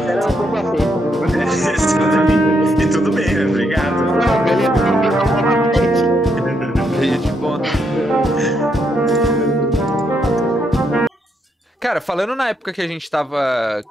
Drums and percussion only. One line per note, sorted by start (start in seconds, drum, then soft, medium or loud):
0.29 concert bass drum medium
0.29 snare medium
0.79 concert bass drum medium
0.79 snare medium
1.12 snare medium
1.28 concert bass drum medium
1.28 snare medium
1.78 concert bass drum medium
1.78 snare medium
2.28 concert bass drum medium
2.28 snare medium
2.78 concert bass drum medium
2.78 snare medium
3.11 snare medium
3.28 concert bass drum medium
3.28 snare medium
3.77 concert bass drum medium
3.77 snare medium
3.77 crash soft
4.27 concert bass drum medium
4.27 snare medium
4.76 concert bass drum medium
4.76 snare medium
5.10 snare medium
5.26 concert bass drum medium
5.26 snare medium
5.76 concert bass drum medium
5.76 snare medium
6.25 concert bass drum medium
6.25 snare medium
6.75 concert bass drum medium
6.75 snare medium
7.25 concert bass drum medium
7.25 snare medium
7.74 concert bass drum medium
7.74 snare medium
7.74 crash soft
8.24 concert bass drum medium
8.24 snare medium
8.74 concert bass drum medium
8.74 snare medium
9.07 snare soft
9.24 concert bass drum medium
9.24 snare medium
9.74 concert bass drum medium
9.74 snare medium
10.24 concert bass drum medium
10.24 snare medium
10.73 concert bass drum medium
10.73 snare medium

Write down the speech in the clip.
era o Boba Fett, né? mano? Exatamente. E tudo bem, né? Obrigado. Ah, beleza, vamos jogar o Boba Fett. inclusive. Veio de bônus. né? É, Cara, falando na época que a gente tava.